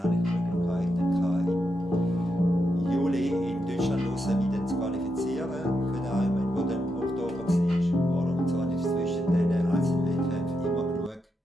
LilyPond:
\new Staff \with { instrumentName = "Felt piano" } { \clef bass \time 4/4 \key bes \minor \tempo 4 = 65 bes,,8 f,8 des'8 bes'8 bes,,8 f,8 des'8 bes'8 | c,8 g,8 c'8 g'8 c,8 g,8 c'8 g'8 | f,8 c8 c'8 aes'8 f,8 c8 c'8 aes'8 | }